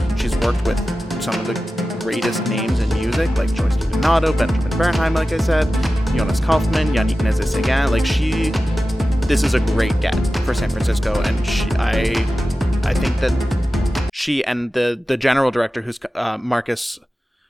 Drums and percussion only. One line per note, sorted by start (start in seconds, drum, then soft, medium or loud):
0.10 closed hi-hat medium
0.10 shaker soft
0.20 cross-stick medium
0.20 open hi-hat loud
0.32 closed hi-hat medium
0.32 shaker medium
0.43 kick loud
0.43 cross-stick medium
0.43 clap loud
0.43 closed hi-hat medium
0.43 shaker medium
0.55 closed hi-hat medium
0.55 shaker soft
0.65 cross-stick medium
0.65 open hi-hat loud
0.77 closed hi-hat soft
0.77 shaker medium
0.88 cross-stick medium
0.88 closed hi-hat medium
0.88 shaker medium
1.00 closed hi-hat medium
1.00 shaker soft
1.10 cross-stick medium
1.10 open hi-hat loud
1.22 closed hi-hat medium
1.22 shaker medium
1.33 cross-stick medium
1.33 clap loud
1.33 closed hi-hat medium
1.33 shaker medium
1.45 closed hi-hat medium
1.45 shaker soft
1.56 cross-stick medium
1.56 open hi-hat loud
1.67 closed hi-hat medium
1.67 shaker medium
1.78 cross-stick medium
1.78 closed hi-hat loud
1.78 shaker soft
1.90 closed hi-hat medium
1.90 shaker soft
2.01 cross-stick medium
2.01 open hi-hat loud
2.13 closed hi-hat medium
2.13 shaker medium
2.23 cross-stick medium
2.23 clap loud
2.23 closed hi-hat loud
2.23 shaker medium
2.35 closed hi-hat medium
2.35 shaker soft
2.46 cross-stick medium
2.46 open hi-hat loud
2.58 closed hi-hat soft
2.58 shaker medium
2.68 kick loud
2.68 cross-stick medium
2.68 closed hi-hat loud
2.68 crash medium
2.68 shaker medium
2.80 closed hi-hat medium
2.80 shaker soft
2.91 kick medium
2.91 cross-stick medium
2.91 open hi-hat loud
3.03 closed hi-hat medium
3.03 shaker medium
3.13 kick loud
3.13 cross-stick medium
3.13 clap loud
3.13 closed hi-hat loud
3.13 shaker medium
3.25 closed hi-hat medium
3.25 shaker soft
3.36 cross-stick medium
3.36 open hi-hat loud
3.48 closed hi-hat medium
3.48 shaker medium
3.59 kick loud
3.59 cross-stick medium
3.59 closed hi-hat loud
3.59 shaker soft
3.70 closed hi-hat medium
3.70 shaker soft
3.81 cross-stick medium
3.81 open hi-hat loud
3.93 closed hi-hat medium
3.93 shaker medium
4.04 kick loud
4.04 cross-stick medium
4.04 clap loud
4.04 closed hi-hat loud
4.04 shaker medium
4.16 closed hi-hat medium
4.16 shaker soft
4.26 cross-stick medium
4.26 open hi-hat loud
4.38 closed hi-hat medium
4.38 shaker medium
4.49 kick loud
4.49 cross-stick medium
4.49 closed hi-hat medium
4.49 shaker medium
4.61 closed hi-hat medium
4.61 shaker soft
4.71 cross-stick medium
4.71 open hi-hat loud
4.83 closed hi-hat medium
4.83 shaker medium
4.94 kick loud
4.94 cross-stick medium
4.94 clap loud
4.94 closed hi-hat medium
4.94 shaker medium
5.06 closed hi-hat medium
5.06 shaker soft
5.17 cross-stick medium
5.17 open hi-hat loud
5.28 closed hi-hat medium
5.28 shaker medium
5.39 kick loud
5.39 cross-stick medium
5.39 closed hi-hat loud
5.39 shaker medium
5.51 closed hi-hat medium
5.51 shaker soft
5.62 kick medium
5.62 cross-stick medium
5.62 open hi-hat loud
5.74 closed hi-hat medium
5.74 shaker medium
5.84 kick loud
5.84 cross-stick medium
5.84 clap loud
5.84 closed hi-hat loud
5.84 shaker medium
5.96 closed hi-hat medium
5.96 shaker soft
6.07 cross-stick loud
6.07 open hi-hat loud
6.19 closed hi-hat medium
6.19 shaker medium
6.29 kick loud
6.29 cross-stick medium
6.29 closed hi-hat loud
6.29 shaker medium
6.41 closed hi-hat medium
6.41 shaker soft
6.52 kick medium
6.52 cross-stick medium
6.52 open hi-hat loud
6.64 closed hi-hat medium
6.64 shaker medium
6.74 kick loud
6.74 cross-stick loud
6.74 clap loud
6.74 closed hi-hat medium
6.74 shaker medium
6.86 closed hi-hat medium
6.86 shaker soft
6.97 cross-stick medium
6.97 open hi-hat loud
7.09 closed hi-hat medium
7.09 shaker medium
7.19 kick loud
7.19 cross-stick medium
7.19 closed hi-hat medium
7.19 shaker medium
7.31 closed hi-hat medium
7.31 shaker soft
7.42 cross-stick loud
7.42 open hi-hat loud
7.54 closed hi-hat medium
7.54 shaker medium
7.65 kick loud
7.65 cross-stick medium
7.65 clap loud
7.65 closed hi-hat medium
7.65 shaker medium
7.76 closed hi-hat medium
7.76 shaker soft
7.87 cross-stick loud
7.87 open hi-hat loud
7.99 closed hi-hat medium
7.99 shaker medium
8.10 kick loud
8.10 cross-stick loud
8.10 closed hi-hat loud
8.10 shaker medium
8.22 closed hi-hat medium
8.22 shaker soft
8.32 cross-stick medium
8.32 open hi-hat loud
8.44 closed hi-hat medium
8.44 shaker medium
8.55 kick loud
8.55 cross-stick medium
8.55 clap loud
8.55 closed hi-hat medium
8.55 shaker medium
8.67 closed hi-hat medium
8.67 shaker soft
8.77 cross-stick loud
8.77 open hi-hat loud
8.89 closed hi-hat medium
8.89 shaker medium
9.00 kick loud
9.00 cross-stick medium
9.00 closed hi-hat medium
9.00 shaker medium
9.12 closed hi-hat medium
9.12 shaker soft
9.22 kick medium
9.22 cross-stick loud
9.22 open hi-hat loud
9.34 closed hi-hat medium
9.34 shaker medium
9.45 kick loud
9.45 cross-stick loud
9.45 clap loud
9.45 closed hi-hat medium
9.45 shaker medium
9.57 closed hi-hat medium
9.57 shaker soft
9.67 cross-stick medium
9.67 open hi-hat loud
9.79 closed hi-hat soft
9.79 shaker medium
9.90 kick loud
9.90 cross-stick loud
9.90 closed hi-hat medium
9.90 shaker medium
10.02 closed hi-hat medium
10.02 shaker soft
10.13 kick medium
10.13 cross-stick medium
10.13 open hi-hat loud
10.24 closed hi-hat medium
10.24 shaker medium
10.35 kick loud
10.35 cross-stick loud
10.35 clap loud
10.35 closed hi-hat medium
10.35 shaker medium
10.47 closed hi-hat medium
10.47 shaker soft
10.58 cross-stick loud
10.58 open hi-hat loud
10.70 closed hi-hat medium
10.70 shaker medium
10.80 kick loud
10.80 cross-stick medium
10.80 closed hi-hat medium
10.80 shaker medium
10.92 closed hi-hat medium
10.92 shaker soft
11.03 cross-stick medium
11.03 open hi-hat loud
11.15 closed hi-hat soft
11.15 shaker medium
11.25 kick loud
11.25 cross-stick loud
11.25 clap loud
11.25 closed hi-hat medium
11.25 shaker medium
11.37 closed hi-hat medium
11.37 shaker soft
11.48 cross-stick medium
11.48 open hi-hat loud
11.60 closed hi-hat soft
11.60 shaker medium
11.71 kick loud
11.71 cross-stick medium
11.71 closed hi-hat medium
11.71 shaker medium
11.82 closed hi-hat medium
11.82 shaker soft
11.93 cross-stick medium
11.93 open hi-hat loud
12.05 closed hi-hat medium
12.05 shaker medium
12.16 kick loud
12.16 cross-stick medium
12.16 clap loud
12.16 closed hi-hat medium
12.16 shaker medium
12.28 closed hi-hat soft
12.28 shaker soft
12.38 cross-stick medium
12.38 open hi-hat loud
12.50 closed hi-hat medium
12.50 shaker medium
12.61 kick loud
12.61 cross-stick medium
12.61 closed hi-hat medium
12.61 shaker medium
12.73 closed hi-hat medium
12.73 shaker soft
12.83 kick medium
12.83 cross-stick medium
12.83 open hi-hat loud
12.95 closed hi-hat medium
12.95 shaker medium
13.06 kick loud
13.06 cross-stick medium
13.06 clap loud
13.06 closed hi-hat medium
13.06 shaker medium
13.18 closed hi-hat medium
13.18 shaker soft
13.29 cross-stick medium
13.29 open hi-hat loud
13.40 closed hi-hat soft
13.40 shaker medium
13.51 kick loud
13.51 cross-stick medium
13.51 closed hi-hat medium
13.51 shaker medium
13.63 closed hi-hat medium
13.63 shaker soft
13.74 kick medium
13.74 cross-stick medium
13.74 open hi-hat medium
13.86 closed hi-hat medium
13.86 shaker medium
13.96 kick loud
13.96 cross-stick medium
13.96 clap loud
13.96 closed hi-hat medium
13.96 shaker medium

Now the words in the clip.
She's worked with some of the greatest names in music like Joyce DiDonato, Benjamin Bernheim, like I said, Jonas Kaufmann, Yannick Nézet-Séguin. Like she, this is a great get for San Francisco, and she, I, I think that she and the the general director, who's uh, Marcus,